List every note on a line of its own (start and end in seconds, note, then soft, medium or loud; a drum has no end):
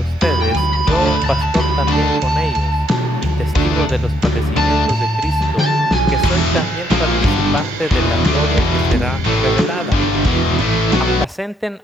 0.00 0.14 E1 medium
0.21 0.48 E2 medium
0.21 0.38 B5 loud
0.21 snare loud
0.21 ride medium
0.41 0.56 G5 loud
0.54 0.81 D2 medium
0.54 0.72 B5 loud
0.54 ride medium
0.74 0.89 B5 loud
0.87 1.14 D2 loud
0.87 1.15 D3 medium
0.87 1.15 A3 loud
0.87 1.15 D4 loud
0.87 1.06 A5 loud
0.87 kick loud
0.87 crash loud
1.07 1.22 B5 loud
1.21 1.48 D2 medium
1.21 1.40 B5 loud
1.21 ride medium
1.42 1.59 A5 medium
1.54 2.08 D2 loud
1.54 snare loud
1.54 ride loud
1.59 1.90 B5 loud
1.88 2.15 D3 loud
1.88 2.15 A3 medium
1.88 2.15 D4 loud
1.88 ride medium
1.92 3.87 A5 loud
2.22 2.49 D2 medium
2.22 ride loud
2.55 2.82 D2 medium
2.55 ride medium
2.89 3.16 B2 loud
2.89 snare loud
2.89 ride loud
3.22 3.49 D2 loud
3.22 ride medium
3.55 3.82 D2 medium
3.55 3.83 D3 loud
3.55 3.83 A3 loud
3.55 3.83 D4 loud
3.55 kick loud
3.55 ride loud
3.89 4.16 D2 medium
3.89 ride medium
4.22 4.49 D2 loud
4.22 snare loud
4.22 ride loud
4.56 4.83 D2 medium
4.56 4.83 D3 loud
4.56 4.84 A3 medium
4.56 4.84 D4 loud
4.56 5.55 A5 loud
4.56 ride medium
4.89 5.16 A2 loud
4.89 ride medium
5.22 5.50 D2 loud
5.22 ride medium
5.41 snare soft
5.57 5.83 D3 medium
5.57 5.91 A5 loud
5.57 snare medium
5.90 6.17 B1 medium
5.90 6.24 G#5 loud
5.90 snare medium
6.07 snare medium
6.23 6.55 E1 medium
6.23 6.56 E2 medium
6.23 6.56 B2 medium
6.23 6.57 E3 loud
6.23 kick loud
6.23 crash loud
6.23 crash medium
6.57 muted picked electric bass stroke soft
6.57 muted overdriven electric guitar stroke medium
6.57 muted distorted electric guitar stroke medium
6.57 crash medium
6.90 7.22 A#1 loud
6.90 7.23 A#2 medium
6.90 7.23 F3 medium
6.90 7.24 A#3 medium
6.90 snare loud
6.90 crash medium
7.24 7.55 G1 medium
7.24 7.57 G2 medium
7.24 7.57 D3 loud
7.24 7.57 G3 loud
7.24 kick loud
7.24 crash medium
7.57 muted overdriven electric guitar stroke medium
7.57 muted distorted electric guitar stroke medium
7.57 crash medium
7.91 8.22 E1 loud
7.91 8.24 E2 medium
7.91 8.24 B2 loud
7.91 8.25 E3 loud
7.91 kick loud
7.91 crash medium
8.24 8.55 D2 loud
8.24 8.58 D3 medium
8.24 8.58 A3 loud
8.24 8.58 D4 medium
8.24 snare loud
8.24 crash medium
8.58 8.89 E1 medium
8.58 8.91 E2 medium
8.58 8.91 B2 loud
8.58 8.91 E3 loud
8.58 kick loud
8.58 crash medium
8.91 9.23 E1 medium
8.91 9.19 E2 medium
8.91 9.19 B2 medium
8.91 kick medium
8.91 crash medium
9.25 9.56 A1 medium
9.25 9.58 A2 medium
9.25 9.58 E3 loud
9.25 9.58 A3 loud
9.25 crash medium
9.58 muted overdriven electric guitar stroke medium
9.58 muted picked electric bass stroke soft
9.58 muted distorted electric guitar stroke medium
9.58 snare loud
9.58 crash medium
9.91 10.23 G1 medium
9.91 10.24 G2 medium
9.91 10.25 D3 loud
9.91 10.25 G3 medium
9.91 kick loud
9.91 crash medium
10.24 10.56 E1 loud
10.24 10.58 E2 medium
10.24 10.58 B2 medium
10.24 10.58 E3 loud
10.24 kick loud
10.24 crash medium
10.59 10.90 A1 loud
10.59 10.92 A2 medium
10.59 10.92 E3 loud
10.59 10.92 A3 loud
10.59 crash medium
10.92 11.24 B1 medium
10.92 11.24 B2 medium
10.92 11.24 F#3 medium
10.92 11.24 B3 medium
10.92 snare loud
10.92 crash medium